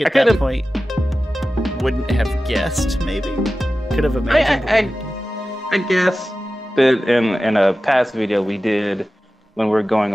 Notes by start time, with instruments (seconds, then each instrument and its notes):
0.30 808-style bass G#1, synth stab A#3 C4 F4 G4, ambient pad G#4, synth pluck C5, string machine D#5, kick
0.49 ambient pad D#5
0.75 snare
0.90 synth pluck C5
0.97 808-style bass C#2, synth stab A#3 D#4 F4 G#4, ambient pad C#4
1.12 kick
1.35 synth pluck C5
1.43 kick
1.57 synth stab A#3 D#4 F4 G#4
1.65 snare
1.80 kick
2.10 808-style bass C2, synth stab A#3 C4 D#4 G4, ambient pad C4, kick
2.22 synth pluck G4, ambient pad C5
2.55 synth pluck C5, snare
2.77 808-style bass F1, synth stab G#3 C4 D#4 G4, ambient pad F4, synth pluck C#5, kick
3.01 synth pluck C5
3.23 synth pluck C5
3.38 synth stab G#3 C4 D#4 G4
3.46 snare
3.60 synth pluck C5, kick
3.91 808-style bass G#1, ambient pad G#3, synth stab A#3 C4 F4 G4, synth pluck C5
4.00 ambient pad D#5
4.07 ambient pad A#5
4.12 ambient pad C6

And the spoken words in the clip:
at I that point, wouldn't have guessed. Maybe could have imagined. I, I, I, guess that in in a past video we did when we are going